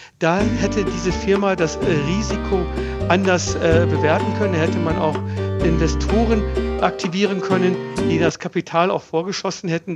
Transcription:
0.39 upright bass G1, steel-string acoustic guitar D3 G3 A#3 D4 A4, high bongo
0.63 cuban tres D5
0.86 steel-string acoustic guitar D3 G3 A#3 D4 A4, high bongo
1.10 upright bass D2, steel-string acoustic guitar A#3 D4 A4, cuban tres A4, high bongo
1.34 muted steel-string acoustic guitar stroke, high bongo
1.58 steel-string acoustic guitar A#3 D4 A4, cuban tres G4, high bongo
1.82 upright bass C2, steel-string acoustic guitar D3 G3 A#3 D4 A4, cuban tres D5, high bongo, low bongo
2.07 high bongo
2.29 steel-string acoustic guitar C3 D#3 A#3 C4 G4, cuban tres D#4, high bongo
2.53 cuban tres G4
2.76 steel-string acoustic guitar C3 D#3 A#3 C4 G4, high bongo
3.00 upright bass G2, steel-string acoustic guitar A#3 C4 G4, cuban tres D#5, high bongo
3.23 muted steel-string acoustic guitar stroke, high bongo
3.47 upright bass F2, steel-string acoustic guitar A#3 C4 G4, cuban tres G4, high bongo
3.71 upright bass G2, steel-string acoustic guitar C3 D#3 A#3 C4 G4, high bongo, low bongo
3.95 cuban tres A4, high bongo
4.18 steel-string acoustic guitar D3 G3 A#3 D4 A4, high bongo
4.42 cuban tres D5
4.66 steel-string acoustic guitar D3 G3 A#3 D4 A4, high bongo
4.89 upright bass G2, steel-string acoustic guitar A#3 D4 A4, cuban tres A4, high bongo
5.12 muted steel-string acoustic guitar stroke, high bongo
5.36 steel-string acoustic guitar A#3 D4 A4, cuban tres G4, high bongo
5.59 upright bass C2, steel-string acoustic guitar D3 G3 A#3 D4 A4, cuban tres D5, high bongo, low bongo
5.86 high bongo
6.08 steel-string acoustic guitar C3 D#3 A#3 C4 G4, cuban tres D#4, high bongo
6.32 cuban tres G4
6.55 steel-string acoustic guitar C3 D#3 A#3 C4 G4, high bongo
6.78 steel-string acoustic guitar A#3 C4 G4, cuban tres D#5, high bongo
7.01 muted steel-string acoustic guitar stroke, high bongo
7.26 steel-string acoustic guitar A#3 C4 G4, cuban tres G4, high bongo
7.50 steel-string acoustic guitar C3 D#3 A#3 C4 G4, high bongo, low bongo
7.74 cuban tres A#4, high bongo
7.96 upright bass G1, steel-string acoustic guitar D3 G3 A#3 D4 G4, high bongo, maracas
8.21 cuban tres G4, nylon-string guitar A4, maracas

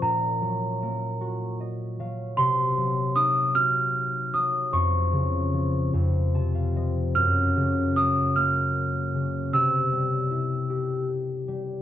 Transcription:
Already playing: harp C#4 F4
0.02 harp A#2, celesta A#5
0.41 harp F#3
0.82 harp A#3
1.21 harp F#4
1.60 harp D#5
1.99 harp F#3 F5
2.37 harp C3, celesta C6
2.77 harp F#3
3.16 harp D#4, celesta D#6
3.55 harp F#4, celesta F6
4.33 harp F#3, celesta D#6
4.73 harp F2, celesta C#6
5.12 harp C#3
5.53 harp F3
5.93 harp F2
6.34 harp C3 A5
6.55 harp F5
6.76 harp F3 D#5
7.15 harp F#2, celesta F6
7.56 harp C#3
7.96 harp F#3, celesta D#6
8.36 harp A#3, celesta F6
9.14 harp C#3
9.53 harp C3, celesta E6
9.92 harp G3
10.31 harp E4
10.70 harp G4
11.48 harp G3

